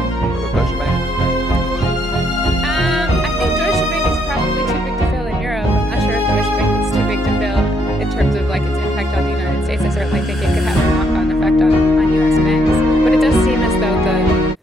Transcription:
Already playing: sub bass A#1, analog synth pad F3 C#4 F4 A#4, french horn section C#4 F4, viola section C5, violin section C6
0.12 viola section A#4, violin section A#5
0.21 double bass section A#1, cello section A#2, violin section A#3 C#4, synth pluck A#4, taiko low
0.32 viola section C#5, violin section C#6
0.54 double bass section F1, sub bass F1, cello section F2, synth pluck F3, violin section G#3 F4 C6, french horn section G#3, analog synth pad C4 G#4, viola section C5, taiko
0.86 double bass section F1, cello section F2, violin section G#3 F4
1.18 double bass section F1, cello section F2, violin section G#3 F4, synth pluck C4
1.49 double bass section F1, cello section F2, synth pluck F3, violin section G#3 F4, taiko
1.81 double bass section F1, cello section F2, violin section G#3 F4 F6, synth pluck G#3, viola section F5
2.14 double bass section F1, cello section F2, violin section G#3 F4, synth pluck G#3
2.44 double bass section F1, cello section F2, synth pluck F3, violin section G#3 F4, taiko
2.77 double bass section F1, cello section F2, violin section G#3 F4, synth pluck F4
3.08 sub bass D#1, cello section D#2, double bass section D#2, synth pluck D#3, analog synth pad F#3 A#3 D#4 A#4, violin section A#3 F#4 D#6, french horn section A#3 F#4, viola section D#5, taiko
3.40 cello section D#2, double bass section D#2, violin section A#3 F#4
3.71 cello section D#2, double bass section D#2, violin section A#3 F#4, synth pluck A#3
4.03 cello section D#2, double bass section D#2, synth pluck D#3, violin section A#3 F#4, taiko
4.36 cello section D#2, double bass section D#2, synth pluck F#3, violin section A#3 F#4 C6, viola section C5
4.68 cello section D#2, double bass section D#2, synth pluck F#3, violin section A#3 F#4 A#5, viola section A#4
5.00 cello section D#2, double bass section D#2, synth pluck D#3, violin section A#3 F#4, taiko
5.31 cello section D#2, double bass section D#2, violin section A#3 F#4, synth pluck D#4
5.64 double bass section G#1, sub bass G#1, cello section G#2, synth pluck G#3, analog synth pad G#3 C4 G#4, violin section C4 D#4 G#5, french horn section C4 G#4, viola section G#4, taiko
5.95 double bass section G#1, cello section G#2, violin section C4 D#4
6.27 double bass section G#1, cello section G#2, violin section C4 D#4, synth pluck D#4
6.60 double bass section G#1, cello section G#2, synth pluck G#3, violin section C4 D#4, taiko
6.92 double bass section G#1, cello section G#2, synth pluck C4, violin section C4 D#4 F5, viola section F4
7.24 double bass section G#1, cello section G#2, synth pluck C4, violin section C4 D#4, taiko low
7.55 double bass section G#1, cello section G#2, synth pluck G#3, violin section C4 D#4 D#5, viola section D#4, taiko
7.77 viola section F4, violin section F5
7.88 double bass section G#1, cello section G#2, violin section C4 D#4, synth pluck G#4
7.99 viola section F#4, violin section F#5
8.20 double bass section C#2, sub bass C#2, cello section C#3, synth pluck C#3, violin section C#4 F4 F5, analog synth pad C#4 F4, french horn section C#4, viola section F4, taiko, cymbal swell
8.52 double bass section C#2, cello section C#3, violin section C#4 F4
8.82 double bass section C#2, cello section C#3, synth pluck G#3, violin section C#4 F4
9.16 double bass section C#2, cello section C#3, synth pluck C#3, violin section C#4 F4, taiko
9.48 double bass section C#2, cello section C#3, synth pluck F3, violin section C#4 F4
9.80 double bass section C#2, cello section C#3, synth pluck F3, violin section C#4 F4, taiko high
10.11 double bass section C#2, cello section C#3, synth pluck C#3, violin section C#4 F4, taiko high
10.43 double bass section C#2, cello section C#3 F3, violin section C#4 F4, synth pluck C#4, french horn section F4, taiko low
10.75 sub bass D#1, double bass section D#2, cello section D#3, synth pluck D#3, analog synth pad D#3 A#3 D#4 A#4, viola section A#3 F#4, french horn section D#4, violin section D#5, taiko, impact
11.07 double bass section D#2, viola section A#3 F#4, synth pluck A#3, violin section D#5
11.39 double bass section D#2, viola section A#3 D#4, synth pluck D#4, violin section A#4
11.71 double bass section D#2, synth pluck D#3, viola section A#3 F#4, violin section D#5, taiko
12.03 double bass section D#2, cello section D#3, viola section A#3 F#4, synth pluck A#3, french horn section D#4, violin section A#4 D#5
12.35 double bass section D#2, synth pluck F#3, viola section A#3 D#4, violin section A#4
12.67 double bass section D#2, synth pluck D#3, viola section A#3 F#4, violin section C5 D#5, taiko
13.30 double bass section D#2, synth pluck D#3, cello section F#3, viola section A#3 F#4, french horn section F#4, violin section A#4 D#5, taiko
13.62 double bass section D#2, viola section A#3 F#4, synth pluck A#3, violin section D#5
13.94 double bass section D#2, viola section A#3 D#4, synth pluck D#4, violin section G#4 A#4
14.26 double bass section D#2, synth pluck D#3, viola section A#3 F#4, violin section A#4 D#5, taiko

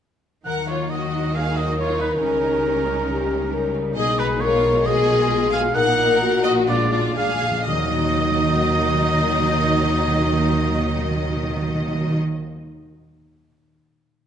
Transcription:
0.45 double bass section D#2, timpani D#3, harp D#3, cello section D#3, viola section F#3 D#4, violin section A#4 F#5, oboe F#5
0.67 violin section F4 C#5, harp F#4, oboe C#5
0.90 harp D#4, violin section F#4 D#5, oboe D#5
1.13 harp F#4
1.35 harp A#3, violin section G#4 F5, french horn section A#4, oboe F5
1.56 harp F#4, violin section F#4 D#5, oboe D#5
1.77 harp D#4, violin section F4 C#5, oboe C#5
2.00 violin section D#4 B4, harp F#4, oboe B4
2.21 double bass section C#2, harp C#3, cello section C#3, viola section G3, violin section C#4 A#4, oboe A#4
2.43 harp D#4
2.64 harp A#3
2.86 harp D#4
3.08 harp C#3, french horn section G4
3.30 harp A#3
3.52 harp G3, french horn section A#4
3.74 harp D#4
3.96 double bass section B1, cello section B2, harp B2, viola section G#3 D#4, violin section G#4 D#5, french horn section G#4, oboe D#5
4.18 violin section D#4 B4, harp D#4, oboe B4
4.39 harp G#3, violin section F4 C#5, french horn section A#4, oboe C#5
4.64 harp D#4
4.83 harp B2, viola section F4, violin section G#4 D#5, french horn section G#4, oboe D#5
5.08 harp F4
5.29 harp G#3, french horn section G#4
5.51 harp F4, violin section G#4 F5, oboe F5
5.74 double bass section A#1, cello section A#2, harp A#2, viola section A#3 D#4, violin section A#4 F#5, french horn section A#4, oboe F#5
5.98 harp D#4
6.21 harp A#3, french horn section F#4
6.43 harp D#4, violin section F#4 D#5, oboe D#5
6.67 timpani A#2, harp A#2, viola section G#3 D4, violin section F4 D5, french horn section F4, oboe D5
6.91 harp D4, violin section F4 D5, oboe D5
7.00 timpani A#2
7.09 timpani A#2
7.16 timpani A#2, harp A#3, french horn section D4, violin section G#4 F5, oboe F5
7.26 timpani A#2
7.34 timpani A#2
7.41 timpani A#2, harp D4
7.51 timpani A#2
7.66 double bass section D#2, cello section D#3, harp D#3, timpani D#3, viola section F#3 D#4, french horn section A#3 F#4, violin section D#5, oboe D#5
7.72 timpani D#3, harp A#3
7.78 timpani D#3, harp D#4
7.85 timpani D#3, harp F#4
7.91 timpani D#3, harp D#5
7.98 timpani D#3
8.05 timpani D#3
8.11 timpani D#3
8.18 timpani D#3
8.25 timpani D#3
8.31 timpani D#3
8.38 timpani D#3
8.44 timpani D#3
8.50 timpani D#3
8.56 timpani D#3
8.69 timpani D#3
8.76 timpani D#3
8.82 timpani D#3
8.88 timpani D#3
8.95 timpani D#3
9.01 timpani D#3
9.14 timpani D#3
9.21 timpani D#3
9.27 timpani D#3
9.33 timpani D#3
9.39 timpani D#3
9.45 timpani D#3
9.52 timpani D#3
9.58 timpani D#3
9.64 timpani D#3
9.70 timpani D#3
9.76 timpani D#3
9.82 timpani D#3
9.89 timpani D#3
9.94 timpani D#3
10.01 timpani D#3
10.08 timpani D#3
10.14 timpani D#3
10.20 timpani D#3
10.27 timpani D#3
10.33 timpani D#3
10.39 timpani D#3
10.46 timpani D#3
10.53 timpani D#3
10.59 timpani D#3
10.66 timpani D#3
10.72 timpani D#3
10.79 timpani D#3
10.85 timpani D#3
10.92 timpani D#3
10.98 timpani D#3
11.04 timpani D#3
11.11 timpani D#3
11.17 timpani D#3
11.24 timpani D#3
11.29 timpani D#3
11.37 timpani D#3
11.43 timpani D#3
11.50 timpani D#3
11.56 timpani D#3
11.62 timpani D#3
11.68 timpani D#3
11.75 timpani D#3
11.81 timpani D#3
11.88 timpani D#3
11.95 timpani D#3
12.01 timpani D#3
12.07 timpani D#3
12.13 timpani D#3

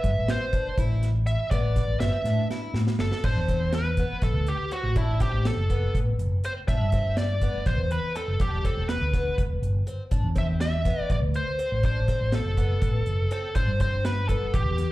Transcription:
Already playing: twelve-string acoustic guitar B3, lead electric guitar E5
0.04 fretless electric bass G2, kick, closed hi-hat
0.15 fretless electric bass A1
0.28 twelve-string acoustic guitar C4, lead electric guitar C5, snare, closed hi-hat
0.53 twelve-string acoustic guitar D4, kick, closed hi-hat
0.78 fretless electric bass A1, twelve-string acoustic guitar E4, kick, closed hi-hat
1.03 snare, closed hi-hat
1.27 lead electric guitar E5, closed hi-hat
1.51 fretless electric bass A1, twelve-string acoustic guitar B3, lead electric guitar D5, kick, closed hi-hat
1.76 kick, snare, closed hi-hat
1.88 fretless electric bass A1
2.00 fretless electric bass G1, twelve-string acoustic guitar C4, lead electric guitar E5, snare, closed hi-hat
2.24 fretless electric bass A2, twelve-string acoustic guitar D4, snare, closed hi-hat
2.50 twelve-string acoustic guitar E4, snare
2.74 fretless electric bass A2, snare
2.87 snare
2.98 fretless electric bass G1, lead electric guitar A4, snare
3.12 snare
3.24 fretless electric bass A1, twelve-string acoustic guitar D4, lead electric guitar C5, kick, crash
3.36 fretless electric bass E2
3.48 twelve-string acoustic guitar C4, kick, closed hi-hat
3.73 lead electric guitar B4, snare, closed hi-hat
3.97 twelve-string acoustic guitar B3, kick, closed hi-hat
4.22 fretless electric bass A1, lead electric guitar A4, kick, snare, closed hi-hat
4.34 fretless electric bass D2
4.47 lead electric guitar G4, closed hi-hat
4.71 twelve-string acoustic guitar C4, lead electric guitar F#4, closed hi-hat
4.83 fretless electric bass A1
4.96 twelve-string acoustic guitar D4, lead electric guitar E4, kick, closed hi-hat
5.20 twelve-string acoustic guitar C4, lead electric guitar G4, kick, snare, closed hi-hat
5.32 fretless electric bass A1
5.45 lead electric guitar A4, snare, closed hi-hat
5.57 fretless electric bass F#1
5.70 twelve-string acoustic guitar B3, kick, closed hi-hat
5.95 fretless electric bass A1, kick, closed hi-hat
6.18 fretless electric bass F#1, closed hi-hat
6.44 twelve-string acoustic guitar C4, lead electric guitar C5, closed hi-hat
6.68 fretless electric bass A1, twelve-string acoustic guitar D4, lead electric guitar E5, kick, closed hi-hat
6.80 fretless electric bass G2
6.92 twelve-string acoustic guitar C4, kick, closed hi-hat
7.17 lead electric guitar D5, snare, closed hi-hat
7.41 twelve-string acoustic guitar B3, kick, closed hi-hat
7.66 fretless electric bass A1, lead electric guitar C5, kick, snare, closed hi-hat
7.78 fretless electric bass E2
7.91 lead electric guitar B4, closed hi-hat
8.15 twelve-string acoustic guitar C4, lead electric guitar A4, closed hi-hat
8.28 fretless electric bass F#1
8.40 fretless electric bass E1, twelve-string acoustic guitar D4, lead electric guitar G4, kick, closed hi-hat
8.65 twelve-string acoustic guitar C4, lead electric guitar A4, kick, closed hi-hat
8.77 fretless electric bass E1
8.89 lead electric guitar B4, snare, closed hi-hat
9.01 fretless electric bass D2
9.13 twelve-string acoustic guitar B3, kick, snare, closed hi-hat
9.38 fretless electric bass E1, kick, closed hi-hat
9.62 fretless electric bass G1, closed hi-hat
9.87 twelve-string acoustic guitar C4, closed hi-hat
10.11 fretless electric bass A1, twelve-string acoustic guitar D4, kick, closed hi-hat
10.24 fretless electric bass E2
10.36 twelve-string acoustic guitar C4, lead electric guitar E5, kick, closed hi-hat
10.61 lead electric guitar E5, snare, closed hi-hat
10.85 twelve-string acoustic guitar B3, kick, snare, closed hi-hat
11.10 fretless electric bass A1, lead electric guitar D5, kick, closed hi-hat
11.22 fretless electric bass D2
11.34 lead electric guitar C5, closed hi-hat
11.59 twelve-string acoustic guitar C4, closed hi-hat
11.72 fretless electric bass A1
11.83 twelve-string acoustic guitar D4, lead electric guitar C5, kick, closed hi-hat
12.08 twelve-string acoustic guitar C4, kick, snare, closed hi-hat
12.21 fretless electric bass A1
12.32 lead electric guitar A4, snare, closed hi-hat
12.46 fretless electric bass F#1
12.57 twelve-string acoustic guitar B3, kick, closed hi-hat
12.82 fretless electric bass A1, kick, closed hi-hat
13.06 fretless electric bass F#1, closed hi-hat
13.31 twelve-string acoustic guitar C4, lead electric guitar A4, closed hi-hat
13.55 fretless electric bass A1, twelve-string acoustic guitar D4, lead electric guitar C5, kick, closed hi-hat
13.67 fretless electric bass G2
13.80 twelve-string acoustic guitar C4, lead electric guitar C5, kick, closed hi-hat
14.05 lead electric guitar B4, snare, closed hi-hat
14.29 twelve-string acoustic guitar B3, lead electric guitar A4, kick, closed hi-hat
14.54 fretless electric bass A1, lead electric guitar G4, kick, closed hi-hat
14.66 fretless electric bass E2
14.78 snare, closed hi-hat

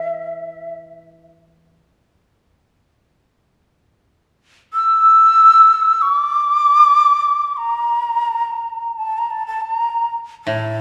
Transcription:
Already playing: koto E3, shakuhachi E5
4.74 shakuhachi E6
6.02 shakuhachi C#6
6.13 shakuhachi D6
7.48 shakuhachi D6
7.57 shakuhachi A#5
8.98 shakuhachi A5
9.18 shakuhachi A#5
9.30 shakuhachi A5
9.47 shakuhachi A5
9.61 shakuhachi A5
9.74 shakuhachi A#5
10.44 koto A2, shakuhachi A5

